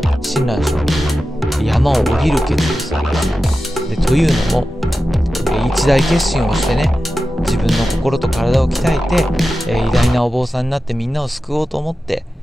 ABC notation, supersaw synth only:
X:1
M:4/4
L:1/8
Q:"Swing 16ths" 1/4=141
K:Dmix
V:1 name="Supersaw synth"
[D,A,B,FB]8- | [D,A,B,FB]8 | [E,G,B,GB]8- | [E,G,B,GB]8- |
[E,G,B,GB]8- | [E,G,B,GB]8 |]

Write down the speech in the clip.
親鸞上人、山を降りる決意をするんです。で、というのも、え、一大決心をしてね、自分の心と体を鍛えて、えー、偉大なお坊さんになってみんなを救おうと思って、